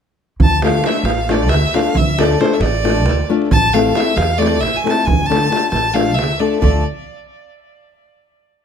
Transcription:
0.40 upright bass D2, violin A5, davul low
0.62 nylon-string guitar A3 D4 F4 A4, violin F5, davul high
0.73 davul high
0.84 nylon-string guitar A3 D4 F4 A4, violin E5, davul high
0.96 davul high
1.03 upright bass A1, violin F5, davul high
1.29 nylon-string guitar A3 D4 F4 A4, violin D5, davul high
1.39 davul high
1.49 upright bass D2, violin E5, davul high
1.74 nylon-string guitar A3 D4 F4 A4, violin F5, davul high
1.85 davul high
1.95 upright bass D2, violin E5, davul low
2.18 nylon-string guitar A3 D4 F4 A4, violin D5, davul high
2.30 davul high
2.40 nylon-string guitar A3 D4 F4 A4, violin C5, davul high
2.50 violin E5, davul high
2.60 upright bass A1, violin D5, davul high
2.84 nylon-string guitar A3 D4 F4 A4, davul high
2.96 davul high
3.06 upright bass D2, davul high
3.29 nylon-string guitar A3 D4 F4 A4
3.42 davul high
3.51 upright bass A1, violin A5, davul low
3.73 nylon-string guitar A3 C4 E4 A4, violin F5, davul high
3.86 davul high
3.95 nylon-string guitar A3 C4 E4 A4, violin E5, davul high
4.08 davul high
4.16 upright bass E2, violin F5, davul high
4.38 nylon-string guitar A3 C4 E4 A4, violin D5
4.42 davul high
4.52 davul high
4.60 upright bass A1, violin E5, davul high
4.76 violin G#5
4.84 nylon-string guitar A3 C4 E4 A4, davul high
4.90 violin A5
4.98 davul high
5.05 upright bass D2, violin G#5, davul low
5.21 davul high
5.26 nylon-string guitar A3 D4, violin A5
5.31 nylon-string guitar F4 A4, davul high
5.50 nylon-string guitar A3 D4 F4 A4, davul high
5.70 upright bass A1, violin A5, davul high
5.86 davul high
5.94 nylon-string guitar A3 D4 F4 A4, violin F5, davul high
6.08 davul high
6.14 upright bass D2, violin E5
6.19 davul high
6.30 davul high
6.39 nylon-string guitar A3 D4 F4 A4, violin D5
6.60 upright bass D2, nylon-string guitar A3 D4 F4 A4, violin D5, davul low

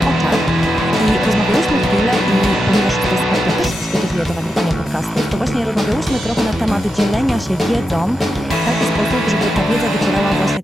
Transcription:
Already playing: overdriven electric guitar B3
0.02 picked electric bass E1, overdriven electric guitar E2 B2, distorted electric guitar E3 G#3 B3 E4, kick, crash
0.17 picked electric bass E1, overdriven electric guitar E2 B2, distorted electric guitar E3 G#3 B3 E4
0.32 picked electric bass E1, overdriven electric guitar E2 B2, distorted electric guitar E3 G#3 B3 E4, snare, crash
0.47 overdriven electric guitar E2 B2, picked electric bass E2, distorted electric guitar E3 G#3 B3 E4, kick
0.63 picked electric bass E1, overdriven electric guitar E2 B2, distorted electric guitar E3 G#3 B3 E4, kick, crash
0.78 picked electric bass E1, overdriven electric guitar E2 B2, distorted electric guitar E3 G#3 B3 E4, kick
0.93 picked electric bass A#1, overdriven electric guitar E2 B2, distorted electric guitar E3 G#3 B3 E4, snare, crash
1.07 picked electric bass B1, distorted electric guitar B2 F#3 B3 D4, kick
1.22 picked electric bass B1, distorted electric guitar B2 F#3 B3 D4, crash
1.38 picked electric bass B1, distorted electric guitar B2 F#3 B3 D4
1.53 picked electric bass B1, distorted electric guitar B2 F#3 B3 D4, snare, crash
1.69 picked electric bass B1, distorted electric guitar B2 F#3 B3 D4, kick
1.83 picked electric bass B1, distorted electric guitar B2 F#3 B3 D4, kick, crash
1.99 picked electric bass B1, distorted electric guitar B2 F#3 B3 D4, kick
2.12 picked electric bass B1, distorted electric guitar B2 F#3 B3 D4, snare, crash
2.28 picked electric bass B1, distorted electric guitar B2 F#3 B3 D4
2.43 picked electric bass B1, distorted electric guitar B2 F#3 B3 D4, kick, crash
2.59 picked electric bass B1, distorted electric guitar B2 F#3 B3 D4
2.73 picked electric bass B1, distorted electric guitar B2 F#3 B3 D4, snare, crash
2.89 picked electric bass B2, distorted electric guitar B2 F#3 B3 D4, kick
3.04 picked electric bass B1, distorted electric guitar B2 F#3 B3 D4, kick, snare
3.20 picked electric bass B1, distorted electric guitar B2 F#3 B3 D4
3.34 picked electric bass B1, distorted electric guitar B2 F#3 B3 D4, snare
3.48 picked electric bass B1, distorted electric guitar B2 F#3 B3 D4, snare
3.64 picked electric bass A1, kick, crash
3.80 picked electric bass A1
3.95 picked electric bass A1, snare, open hi-hat
4.10 picked electric bass D2, kick
4.25 picked electric bass E2, kick, open hi-hat
4.41 picked electric bass A1
4.55 picked electric bass A1, snare, open hi-hat
4.71 picked electric bass D2, kick
4.86 picked electric bass D2, open hi-hat
5.01 picked electric bass A1
5.16 picked electric bass D2, snare, open hi-hat
5.31 picked electric bass D2, kick
5.47 picked electric bass D2, kick, open hi-hat
5.62 picked electric bass D2
5.77 picked electric bass D2, snare, open hi-hat
5.92 picked electric bass A1, kick
6.06 picked electric bass B1, kick, crash
6.22 picked electric bass B1
6.37 picked electric bass B1, snare, open hi-hat
6.53 picked electric bass E2, kick
6.67 picked electric bass F#2, kick, open hi-hat
6.84 picked electric bass B1
6.98 picked electric bass B1, snare, open hi-hat
7.13 picked electric bass B1, kick
7.29 picked electric bass F#1, kick, open hi-hat
7.46 picked electric bass C#2
7.60 picked electric bass F#1, snare, open hi-hat
7.75 picked electric bass F#1, kick
7.90 picked electric bass F#1, kick, open hi-hat
8.06 picked electric bass F#1
8.20 picked electric bass F#1, snare, open hi-hat
8.36 picked electric bass C#2, kick
8.50 picked electric bass A1, distorted electric guitar A2 E3 A3 C#4 E4, kick, crash
8.66 picked electric bass A1, distorted electric guitar A2 E3 A3 C#4 E4
8.80 picked electric bass A1, distorted electric guitar A2 E3 A3 C#4 E4, snare, open hi-hat
8.95 picked electric bass D2, distorted electric guitar A2 E3 A3 C#4 E4, kick
9.10 picked electric bass E2, distorted electric guitar A2 E3 A3 C#4 E4, kick, open hi-hat
9.26 picked electric bass A1, distorted electric guitar A2 E3 A3 C#4 E4
9.41 picked electric bass A1, distorted electric guitar A2 E3 A3 C#4 E4, snare, open hi-hat
9.56 picked electric bass D2, distorted electric guitar D3 F#3 A3 D4, kick
9.70 picked electric bass D2, distorted electric guitar D3 F#3 A3 D4, open hi-hat
9.85 picked electric bass A1, distorted electric guitar D3 F#3 A3 D4
10.01 picked electric bass D2, distorted electric guitar D3 F#3 A3 D4, snare, open hi-hat
10.16 picked electric bass D2, distorted electric guitar D3 F#3 A3 D4, kick
10.31 picked electric bass D2, distorted electric guitar D3 F#3 A3 D4, kick, open hi-hat
10.47 picked electric bass D2, distorted electric guitar D3 F#3 A3 D4

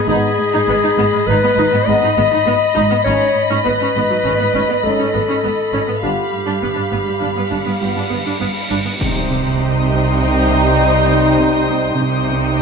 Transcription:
Already playing: violin section D#6 G#6
0.08 double bass section G#1, cello section G#2, french horn section B3 D#4, viola section D#4, clarinet G#4, violin section D#5 B5
0.39 cello section G#2
0.53 cello section G#2, viola section D#4
0.68 double bass section G#1, cello section G#2, viola section B3
0.83 cello section G#2, viola section D#4
0.98 double bass section G#1, cello section G#2, viola section B3
1.13 cello section G#2, viola section G#3
1.27 double bass section G#1, cello section G#2, viola section D#4, clarinet B4
1.44 cello section G#2, viola section B3
1.48 violin section A6
1.57 double bass section G#1, cello section G#2, viola section D#4
1.73 cello section G#2, viola section B3
1.87 double bass section G#1, cello section G#2 G#3, viola section G#3, french horn section B3 D#4, clarinet D#5
2.02 cello section G#2, viola section D#4
2.17 double bass section G#1, cello section G#2 G#3, viola section B3
2.32 cello section G#2, viola section D#4
2.46 double bass section G#1, cello section G#2, viola section B3
2.75 double bass section G#1, cello section G#2, viola section D#4
2.90 cello section G#2, viola section B3
3.04 double bass section G#1, cello section G#2, viola section C#4, french horn section C#4, clarinet C#5
3.08 french horn section D#4
3.37 cello section G#2
3.50 cello section G#2, viola section C#4
3.64 double bass section G#1, cello section G#2, viola section B3, clarinet B4
3.81 cello section G#2, viola section C#4
3.96 double bass section G#1, cello section G#2, viola section B3
4.11 cello section G#2, viola section F#3
4.25 double bass section G#1, cello section G#2, viola section C#4
4.38 cello section G#2, viola section B3
4.54 double bass section G#1, cello section G#2, viola section C#4
4.69 cello section G#2, viola section B3
4.84 double bass section G#1, cello section G#2 G#3, viola section F#3, french horn section C#4 D#4, clarinet A4
4.99 cello section G#2, viola section C#4
5.14 double bass section G#1, cello section G#2 G#3, viola section B3
5.29 cello section G#2, viola section C#4
5.44 double bass section G#1, cello section G#2, viola section B3
5.73 double bass section G#1, cello section G#2, viola section C#4
5.88 cello section G#2, viola section B3
6.02 double bass section G1, cello section G2, french horn section B3 F4, viola section D4, clarinet G4, violin section F5 B5, cymbal swell
6.33 cello section G2
6.46 cello section G2, viola section D4
6.61 double bass section G1, cello section G2, viola section B3
6.76 cello section G2, viola section D4
6.91 double bass section G1, cello section G2, viola section B3
7.06 cello section G2, viola section G3
7.21 double bass section G1, cello section G2, viola section D4
7.37 cello section G2, viola section B3
7.50 double bass section G1, cello section G2, viola section D4
7.66 cello section G2, viola section B3
7.81 double bass section G1, cello section G2 G3, viola section G3, french horn section B3 F4
7.96 cello section G2, viola section D4
8.10 double bass section G1, cello section G2 G3, viola section B3
8.26 cello section G2, viola section D4
8.40 double bass section G1, cello section G2, viola section B3
8.70 double bass section G1, cello section G2, viola section D4
8.85 cello section G2, viola section B3
8.99 double bass section C2, cello section C3, french horn section G3 D#4, viola section D#4, violin section C5 G5 C6, impact
9.31 cello section C3
9.60 cello section C4, violin section D#6
9.91 cello section C3
10.20 cello section C3, violin section G6
10.50 cello section C3
10.79 cello section C3
11.09 cello section C4
11.38 cello section C3
11.69 cello section C4
11.98 double bass section C2, cello section C3, french horn section G3 D#4, viola section D#4, violin section C5 G5
12.28 cello section C3
12.58 cello section C4

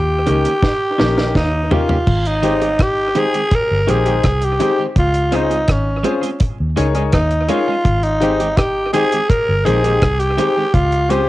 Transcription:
Already playing: fingered electric bass D#2, tenor saxophone G4
0.26 fingered electric bass C#2, clean electric guitar D#3 A#3 C#4 G4, grand piano C#4 D#4 G4 A#4, closed hi-hat, high bongo, low bongo
0.45 clean electric guitar D#3 A#3 C#4 G4, closed hi-hat
0.63 kick, snare
0.98 fingered electric bass A#1, clean electric guitar D#3 A#3 C#4 G4, grand piano C#4 D#4 G4 A#4, snare
1.16 clean electric guitar D#3 A#3 C#4 G4, grand piano C#4 D#4 G4 A#4, snare, high bongo
1.35 fingered electric bass D#2, tenor saxophone D#4, kick, snare
1.70 clean electric guitar D#3 A#3 C#4 G4, grand piano C#4 D#4 G4 A#4, tenor saxophone F4, floor tom, high bongo, low bongo
1.89 clean electric guitar D#3 A#3 C#4 G4, grand piano G4 A#4, floor tom
2.07 fingered electric bass G#1, kick, crash
2.25 tenor saxophone D#4, closed hi-hat
2.42 clean electric guitar D#3 G#3 C4 G4, grand piano D#4 G4 G#4 C5, closed hi-hat, high bongo
2.61 clean electric guitar D#3 G#3 C4 G4, closed hi-hat, high bongo
2.79 tenor saxophone G4, kick, cross-stick, closed hi-hat
3.15 clean electric guitar D#3 G#3 C4 G4, grand piano D#4 G4 G#4 C5, tenor saxophone G#4, closed hi-hat, high bongo, low bongo
3.33 clean electric guitar D#3 G#3 C4 G4, closed hi-hat
3.51 tenor saxophone A#4, kick, closed hi-hat
3.71 fingered electric bass G1
3.87 fingered electric bass A#1, clean electric guitar D#3 G#3 C4 G4, grand piano D#4 G4 G#4 C5, tenor saxophone G#4, closed hi-hat
4.05 clean electric guitar D#3 G#3 C4 G4, grand piano D#4 G4 G#4 C5, closed hi-hat
4.24 fingered electric bass C2, kick, cross-stick, closed hi-hat
4.42 tenor saxophone G4, closed hi-hat
4.59 clean electric guitar D#3 G#3 C4 G4, grand piano D#4 G4 G#4 C5, closed hi-hat, high bongo, low bongo
4.77 clean electric guitar D#3 G#3 C4 G4, grand piano G#4 C5
4.96 fingered electric bass C#2, tenor saxophone F4, kick, closed hi-hat
5.14 closed hi-hat
5.31 clean electric guitar G#3 C4 F4 G#4, grand piano C#4 F4 G#4 C5, tenor saxophone D#4, closed hi-hat, high bongo
5.49 clean electric guitar G#3 C4 F4 G#4, closed hi-hat, high bongo
5.68 fingered electric bass G#1, tenor saxophone C#4, kick, cross-stick, closed hi-hat
6.03 clean electric guitar G#3 C4 F4 G#4, grand piano C#4 F4 G#4 C5, closed hi-hat, high bongo, low bongo
6.22 clean electric guitar G#3 C4 F4 G#4, closed hi-hat
6.40 kick, closed hi-hat
6.60 fingered electric bass D#2
6.76 fingered electric bass C#2, clean electric guitar G#3 C#4 D#4 G#4, grand piano D#4 G#4 A#4 C#5, closed hi-hat
6.94 clean electric guitar G#3 C#4 D#4 G#4, grand piano D#4 G#4 A#4 C#5, closed hi-hat
7.12 fingered electric bass D#2, tenor saxophone D#4, kick, cross-stick, closed hi-hat
7.31 closed hi-hat
7.48 clean electric guitar G#3 C#4 D#4 G#4, grand piano D#4 G#4 A#4 C#5, tenor saxophone F4, closed hi-hat, high bongo, low bongo
7.67 clean electric guitar G#3 C#4 D#4 G#4
7.85 fingered electric bass G#1, kick, closed hi-hat
8.03 tenor saxophone D#4, closed hi-hat
8.20 clean electric guitar D#3 G#3 C4 G4, grand piano D#4 G4 G#4 C5, closed hi-hat, high bongo
8.40 clean electric guitar D#3 G#3 C4 G4, closed hi-hat, high bongo
8.57 tenor saxophone G4, kick, cross-stick, closed hi-hat
8.93 clean electric guitar D#3 G#3 C4 G4, grand piano D#4 G4 G#4 C5, tenor saxophone G#4, closed hi-hat, high bongo, low bongo
9.12 clean electric guitar D#3 G#3 C4 G4, closed hi-hat
9.29 tenor saxophone A#4, kick, closed hi-hat
9.49 fingered electric bass G1
9.65 fingered electric bass A#1, clean electric guitar D#3 G#3 C4 G4, grand piano D#4 G4 G#4 C5, tenor saxophone G#4, closed hi-hat
9.83 clean electric guitar D#3 G#3 C4 G4, grand piano D#4 G4 G#4 C5, closed hi-hat
10.02 fingered electric bass C2, kick, cross-stick, closed hi-hat
10.20 tenor saxophone G4, closed hi-hat
10.37 clean electric guitar D#3 G#3 C4 G4, grand piano D#4 G4 G#4 C5, closed hi-hat, high bongo, low bongo
10.56 clean electric guitar D#3 G#3 C4 G4, grand piano G#4 C5
10.74 fingered electric bass C#2, tenor saxophone F4, kick, closed hi-hat
10.92 closed hi-hat
11.09 clean electric guitar G#3 C4 F4 G#4, grand piano C#4 F4 G#4 C5, tenor saxophone G4, closed hi-hat, high bongo

